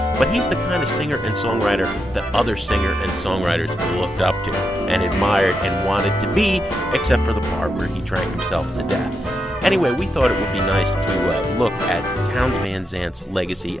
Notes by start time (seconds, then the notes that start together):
Already playing: D2 D4 A4 C5 F#5
0.14 D3 A3 C4 D4 F#4 A4 C5 E5, snare, closed hi-hat
0.36 E3 A3 C4 D4 F#4 A4 C5 D5 F#5, open hi-hat
0.50 A1 D3 A3 C4 F#4 A4 D5, open hi-hat
0.73 A4 C5 D5 F#5
0.87 D3 A3 C4 D4 F#4 C5, snare, closed hi-hat
1.10 G3 D4 F4 B4, open hi-hat
1.22 G1 G2 F3 B3 D4, open hi-hat
1.46 G3 A3 B3 D4 F4
1.60 G2 F3 B3 D4, snare, closed hi-hat
1.82 G4 B4 D5 F5, snare, open hi-hat
1.96 B1 G2 F3 B3 D4, open hi-hat
2.18 G4 B4 D5 E5
2.32 G2 F3 B3 D4, snare, closed hi-hat
2.56 muted upright bass stroke, open hi-hat
2.68 D2 D3 A3 C4 F#4 A4 C5 D5, open hi-hat
3.06 D3 A3 C4 F#4, snare, closed hi-hat
3.28 F#3 A3 C4 D4 E4, open hi-hat
3.42 A1 D3 A3 C4 F#4, open hi-hat
3.67 A3 D4 F#4 C5
3.78 A1 D3 F#3 A3 C4 D4 F#4 A4 C5 E5, snare, closed hi-hat
4.03 open hi-hat
4.15 G1 G2 F3 G3 B3 D4 F4 B4, open hi-hat
4.51 G2 F3 B3 F4 G4 B4 D5, snare, closed hi-hat
4.55 D4
4.75 G3 A3 B3 D4 F4, open hi-hat
4.88 D2 G2 F3 B3 C4 F4 A4 E5, open hi-hat
4.92 D4
5.11 G3 A3 B3 D4 F4 G4 D5, kick, crash
5.24 F#1 G2 F3 B3 D4
5.37 snare
5.48 C4 F4 A4 E5, snare
5.57 G4 E5
5.61 B1 G2 F3 B3 D4 B4 F5, open hi-hat
5.96 G#1 G2 F3 B3 D4 G4 B4 E5, snare, closed hi-hat
6.21 G3 A3 B3 D4 F4
6.33 D2 G2 F3 B3 D4 F4 G4 D5, open hi-hat
6.69 G2 F3 G3 B3 D4 F4 B4, snare, closed hi-hat
6.92 F#3 C4 D4 F#4 A4 C5 D5, open hi-hat
7.06 D2 D3 A3 C4 F#4, open hi-hat
7.42 D3 A3 C4 F#4, snare, closed hi-hat
7.65 F#3 A3 C4 D4 E4
7.78 A1 D3 A3 C4, open hi-hat
7.83 F#4
8.15 D3 A3 C4 F#4, snare, closed hi-hat
8.38 A4 B4 C5 D#5, open hi-hat
8.52 B1 B2 A3 C4 D#4, open hi-hat
8.75 A3 B3 C4 D#4 F#4, kick
8.89 B2 A3 C4 D#4, snare, closed hi-hat
9.12 open hi-hat
9.24 F#1 B2 A3 C4 A4 B4 C5 D#5, open hi-hat
9.28 D#4
9.61 F#1 B2 A3 C4 D#4, snare, closed hi-hat
9.83 G4 B4 D5 G5
9.97 E1 E3 B3 D4 G4, open hi-hat
10.21 G3 D4 E4 B4, kick, crash
10.35 E3 B3 D4 G4
10.47 G1
10.57 F1 D4 G4 B4 E5, open hi-hat
10.70 G1 E3 B3 D4 E4 G4 D5, open hi-hat
10.95 G3 D4 E4 B4
11.07 F#1 E3 G3 B3 D4 E4 F#4 G4, snare, closed hi-hat
11.29 G3 D4 E4 G4 A4 B4 D5 E5
11.42 B1 E3 B3 D4 G4, open hi-hat
11.65 E3 B3 D4 G4
11.79 E3 F#3 B3 D4 G4 A4 B4 D5 E5, snare, closed hi-hat
11.92 snare
12.02 E3 B3 D4 G4, snare
12.16 G1 D3 E3 G3 B3 D4 F#4 G4, open hi-hat
12.32 F#4
12.38 E3 B3 D4 G4, kick, crash
12.51 E3 G3 B3 D4 E4 F#4 G4